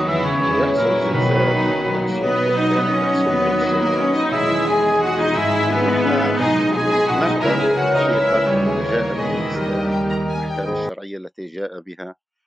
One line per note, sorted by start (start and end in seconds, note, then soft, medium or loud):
0.00 0.24 B4 medium
0.00 0.11 B5 medium
0.00 0.43 B5 medium
0.05 0.39 E2 medium
0.05 1.15 E3 medium
0.05 0.41 E3 medium
0.05 0.24 E3 medium
0.05 0.39 G#3 medium
0.05 0.38 G#3 medium
0.05 0.41 B3 medium
0.05 0.40 B3 medium
0.05 0.38 E4 medium
0.05 0.79 G#4 medium
0.05 0.16 E5 loud
0.16 0.50 E4 medium
0.24 0.77 C#3 medium
0.24 0.43 B4 medium
0.24 0.57 C#5 medium
0.33 0.68 G#4 medium
0.39 0.76 E2 medium
0.39 0.79 E3 medium
0.39 0.76 G#3 medium
0.39 0.59 C#4 medium
0.39 0.77 C#4 medium
0.39 0.75 E4 medium
0.39 1.15 C#6 medium
0.51 0.95 E4 medium
0.58 0.76 D#4 medium
0.58 1.03 C#5 medium
0.69 0.79 G#4 medium
0.76 1.13 F#2 medium
0.76 1.15 F#2 medium
0.76 1.13 A#2 medium
0.76 1.11 F#3 medium
0.76 1.12 F#3 medium
0.76 1.14 C#4 medium
0.76 1.13 E4 medium
0.76 2.05 F#4 medium
0.76 1.11 A#4 medium
0.87 1.21 F#3 soft
0.96 1.15 E4 medium
1.04 1.15 C#5 medium
1.12 2.03 B1 medium
1.12 2.21 B2 medium
1.12 1.65 B2 medium
1.12 2.05 B2 medium
1.12 2.05 D#3 medium
1.12 2.03 F#3 medium
1.12 1.48 B3 medium
1.12 2.04 D#4 medium
1.12 2.03 D#4 medium
1.12 2.04 B4 medium
1.12 2.05 B5 medium
1.23 2.02 F#3 soft
1.32 1.93 D#4 medium
1.40 1.84 B4 soft
1.49 1.68 D#4 medium
1.49 1.75 F#4 medium
1.59 2.66 D#5 medium
1.67 1.88 C#4 medium
1.67 2.74 B5 medium
1.76 2.57 F#4 soft
1.85 2.06 B3 medium
1.85 2.47 B4 medium
1.95 2.39 D#4 soft
2.04 2.30 F#3 soft
2.04 2.24 A#3 medium
2.13 3.19 B3 soft
2.21 3.25 B1 medium
2.21 3.24 B2 medium
2.21 3.30 B2 medium
2.21 4.28 F#3 medium
2.21 2.55 B3 medium
2.21 2.56 B3 medium
2.21 2.59 B4 medium
2.21 2.56 B4 medium
2.21 2.57 B4 medium
2.21 3.24 D#5 soft
2.21 4.29 D#5 medium
2.31 3.10 F#3 soft
2.48 2.92 B4 soft
2.57 2.76 D#4 medium
2.57 2.83 F#4 medium
2.57 2.77 D#5 medium
2.57 2.65 D#5 medium
2.57 2.77 D#5 medium
2.67 3.63 D#5 soft
2.76 2.94 B3 medium
2.76 2.92 B4 medium
2.76 2.83 B4 medium
2.76 2.94 B4 medium
2.76 3.71 B5 soft
2.84 3.54 F#4 soft
2.92 3.29 C#4 medium
2.92 3.45 B4 soft
2.92 3.27 C#5 medium
2.92 3.29 C#5 medium
3.02 3.36 D#4 soft
3.11 4.23 F#3 soft
3.20 6.40 B3 soft
3.27 4.31 D#2 medium
3.27 4.34 D#3 medium
3.27 3.63 B3 medium
3.27 3.65 B4 medium
3.27 3.62 B4 medium
3.27 4.28 B4 medium
3.27 3.64 B4 medium
3.37 4.15 D#4 soft
3.46 4.05 B4 soft
3.55 3.97 F#4 soft
3.62 3.80 F#3 medium
3.62 3.81 F#3 medium
3.62 3.81 F#4 medium
3.62 3.82 F#4 medium
3.62 3.81 F#4 medium
3.62 3.88 D#5 medium
3.72 4.75 B5 soft
3.80 3.88 A#3 medium
3.80 3.98 A#3 medium
3.80 3.98 A#4 medium
3.80 3.97 A#4 medium
3.80 3.98 A#4 medium
3.80 4.34 F#5 medium
3.89 4.65 D#5 soft
3.97 4.15 C#4 medium
3.97 4.16 C#4 medium
3.97 4.34 F#4 soft
3.97 4.13 C#5 medium
3.97 4.15 C#5 medium
4.07 4.48 B4 soft
4.14 4.22 D#4 medium
4.14 4.40 D#4 soft
4.14 4.33 D#4 medium
4.14 4.33 D#5 medium
4.14 4.22 D#5 medium
4.14 4.31 D#5 medium
4.24 4.34 F#3 soft
4.31 5.36 E1 medium
4.31 5.36 E2 medium
4.31 5.37 E3 medium
4.31 6.35 G#3 medium
4.31 4.66 E4 medium
4.31 4.67 E4 medium
4.31 6.35 G#4 medium
4.31 5.37 D#5 medium
4.31 4.66 E5 medium
4.41 5.16 D#4 soft
4.50 5.09 B4 medium
4.59 5.01 G#4 soft
4.65 5.01 G#4 medium
4.65 4.92 D#5 medium
4.65 5.00 G#5 medium
4.65 5.01 G#5 medium
4.65 5.02 G#5 medium
4.76 5.86 B5 soft
4.84 7.44 G#5 medium
4.93 5.37 D#5 soft
5.00 5.18 F#4 medium
5.00 5.19 F#4 medium
5.00 5.69 G#4 medium
5.00 5.16 F#5 medium
5.00 5.09 F#5 medium
5.00 5.19 F#5 medium
5.10 5.61 B4 soft
5.17 5.37 D#4 soft
5.17 5.35 D#4 medium
5.17 5.36 D#4 medium
5.17 5.35 D#5 medium
5.17 5.36 D#5 medium
5.17 5.39 D#5 medium
5.26 5.43 G#3 soft
5.33 6.39 G#1 medium
5.33 6.40 G#2 medium
5.33 6.39 G#2 medium
5.33 5.69 E4 medium
5.33 5.70 E4 medium
5.33 5.69 E5 medium
5.33 6.38 E5 medium
5.33 5.70 E5 medium
5.37 5.71 E5 medium
5.44 6.21 G#3 soft
5.53 6.12 E4 medium
5.62 6.03 B4 soft
5.69 6.37 B3 medium
5.69 5.95 G#4 medium
5.69 6.07 B4 medium
5.69 6.39 B4 medium
5.69 6.42 B4 medium
5.78 6.40 E5 medium
5.87 6.91 B5 medium
5.96 6.73 G#4 soft
6.04 6.66 B4 medium
6.13 6.40 E4 soft
6.23 6.48 G#3 soft
6.32 6.41 E3 soft
6.37 6.46 B1 medium
6.37 6.46 B2 medium
6.37 7.45 B2 medium
6.37 7.44 G#3 medium
6.37 6.74 D#4 medium
6.37 6.56 G#4 medium
6.37 6.74 D#5 medium
6.37 7.44 D#5 medium
6.37 6.74 D#5 medium
6.49 7.26 G#3 soft
6.55 6.64 B1 medium
6.55 6.64 B2 medium
6.55 6.62 D#4 soft
6.67 7.09 B4 soft
6.73 6.82 B1 soft
6.73 6.81 B2 soft
6.73 6.80 B3 medium
6.73 7.08 G#4 medium
6.73 6.99 G#4 medium
6.73 7.08 G#5 medium
6.73 7.10 G#5 medium
6.83 7.44 D#5 medium
6.89 6.98 B1 medium
6.89 6.98 B2 medium
6.89 7.06 G#4 medium
6.89 7.45 B5 medium
7.00 7.44 G#4 soft
7.06 7.16 B1 soft
7.06 7.15 B2 soft
7.06 7.14 D#4 soft
7.06 7.15 F#4 medium
7.06 7.25 F#4 medium
7.06 7.45 B4 medium
7.06 7.27 F#5 medium
7.06 7.14 F#5 medium
7.06 7.26 F#5 medium
7.18 7.30 B3 medium
7.18 7.45 D#4 soft
7.24 7.33 B1 soft
7.24 7.32 B2 soft
7.24 7.45 G#3 soft
7.24 7.42 D#4 medium
7.24 7.32 D#4 medium
7.24 7.41 D#5 medium
7.24 7.33 D#5 medium
7.24 7.44 D#5 medium
7.35 7.45 B3 soft
7.40 7.49 C#2 medium
7.40 7.50 C#2 medium
7.40 8.48 C#3 medium
7.40 9.02 E3 soft
7.40 7.59 E4 medium
7.40 7.49 E4 medium
7.40 7.57 A#4 medium
7.40 8.45 A#4 medium
7.40 7.50 E5 medium
7.40 7.61 E5 medium
7.44 7.60 E5 medium
7.52 7.68 C#4 soft
7.58 7.66 C#2 soft
7.58 7.67 C#2 soft
7.58 7.65 E4 soft
7.58 7.76 G#4 medium
7.58 7.77 G#4 medium
7.58 8.03 A#4 medium
7.58 7.76 G#5 medium
7.58 7.78 G#5 medium
7.58 7.77 G#5 medium
7.69 8.12 C#4 soft
7.75 7.84 C#2 soft
7.75 7.83 C#4 soft
7.75 7.93 F#4 medium
7.75 7.94 F#4 medium
7.75 7.94 C#5 medium
7.75 7.84 F#5 medium
7.75 7.96 F#5 medium
7.75 7.95 F#5 medium
7.86 9.20 A#5 soft
7.94 8.02 C#2 medium
7.94 8.12 D#4 medium
7.94 8.13 D#4 medium
7.94 8.10 A#4 medium
7.94 8.72 C#5 soft
7.94 8.13 D#5 medium
7.94 8.12 D#5 medium
7.94 8.02 D#5 medium
8.04 8.21 A#4 soft
8.11 8.19 C#2 soft
8.11 8.29 C#4 soft
8.11 8.19 E4 soft
8.11 8.46 E4 medium
8.11 8.47 E4 medium
8.11 8.47 E5 medium
8.11 8.49 E5 medium
8.11 8.46 E5 medium
8.22 9.20 A#4 soft
8.29 8.36 C#2 soft
8.29 8.37 C#2 soft
8.29 8.36 C#4 soft
8.29 9.20 C#4 soft
8.38 9.19 A#3 soft
8.45 9.14 D#2 soft
8.45 9.20 D#3 soft
8.45 8.64 G3 medium
8.45 8.66 G4 medium
8.45 8.64 G4 medium
8.45 8.65 G4 medium
8.45 9.21 C#5 soft
8.45 8.79 C#5 soft
8.56 9.20 G3 soft
8.64 8.82 G#3 medium
8.64 8.83 G#3 medium
8.64 9.56 E4 soft
8.64 8.83 G#4 medium
8.64 8.82 G#4 soft
8.73 9.20 C#5 soft
8.81 9.17 A#3 medium
8.81 9.17 A#3 soft
8.81 9.09 G4 soft
8.81 9.20 A#4 medium
8.81 9.17 A#4 soft
8.81 9.18 A#4 soft
8.81 9.17 C#5 soft
8.91 9.56 E5 soft
9.00 9.20 C#6 soft
9.10 9.20 G4 soft
9.17 9.55 E1 soft
9.17 9.55 E2 soft
9.17 10.45 D#3 soft
9.17 9.56 E3 soft
9.17 9.36 G#3 soft
9.17 9.29 G#3 soft
9.17 9.36 G#4 soft
9.17 9.38 G#4 soft
9.17 9.57 B4 soft
9.17 9.54 D#5 soft
9.28 9.63 D#4 soft
9.36 9.54 E3 soft
9.36 9.46 E3 soft
9.36 9.55 E4 soft
9.36 9.46 E4 soft
9.36 9.57 B4 soft
9.46 9.56 G#4 soft
9.53 10.48 D#2 soft
9.53 10.67 D#3 soft
9.53 10.30 G3 soft
9.53 10.28 G3 soft
9.53 10.29 G4 soft
9.53 10.30 G4 soft
9.53 10.28 G4 soft
9.53 10.48 A#4 soft
9.53 9.88 D#5 soft
9.64 10.47 D#4 soft
9.73 9.91 D#5 soft
9.83 10.29 A#4 soft
9.92 10.19 D#5 soft
9.92 9.99 G5 soft
10.02 10.89 D#6 soft
10.09 10.17 A#5 soft
10.09 10.67 A#5 soft
10.20 10.37 D#5 soft
10.28 10.67 A#4 soft
10.28 10.47 G#5 soft
10.39 10.89 D#5 soft
10.47 10.89 D#4 soft
10.47 10.65 G5 soft
10.56 10.67 A#3 soft
10.65 10.89 G#2 soft
10.65 10.89 G#4 medium
10.65 10.89 D#5 soft
10.65 10.89 B5 soft
10.83 10.89 B3 soft